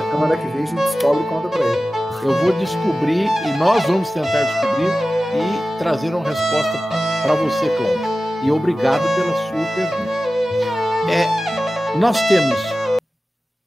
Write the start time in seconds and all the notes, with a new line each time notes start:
Already playing: A2 E3 A3 A4
0.15 E3
0.69 A3
0.77 C#5
0.94 B4
1.12 A4
1.21 A3
1.52 B4 C#5
1.62 C#5
1.73 A2 B4
1.93 A4
2.28 E3 C#5
2.47 B4
2.64 A4
2.69 E3
3.22 A3
3.26 A5
3.36 G#5
3.46 E5
3.55 G#5
3.65 A5
3.74 A3 E5
3.84 C#5
3.93 A4
4.23 A2 E5
4.63 C#5
4.80 E3 C#5
5.01 B4
5.33 A3
5.39 A4
5.85 A3
6.25 C#5
6.32 E5
6.37 A2
6.90 E3 E5
7.28 C#5
7.42 A3
7.48 C#5
7.66 B4
7.95 A3
8.03 A4
8.45 A2
8.78 B4
8.93 C#5 E5
8.98 E3
9.50 A3
9.55 E5
9.92 C#5
10.00 A3
10.07 C#5
10.25 B4
10.50 A2
10.62 A4
11.02 E3
11.18 A5
11.38 G#5
11.48 A3 E5
11.57 C#5
11.67 E5
11.76 C#5
11.87 A4
12.03 A3
12.15 E5
12.51 C#5
12.55 A2
12.66 E5
12.71 C#5
12.87 B4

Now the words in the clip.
na semana que vem, a gente descobre e conta para ele. Eu vou descobrir, e nós vamos tentar descobrir e trazer uma resposta para você, Cláudio. E obrigado pela sua pergunta. É, nós temos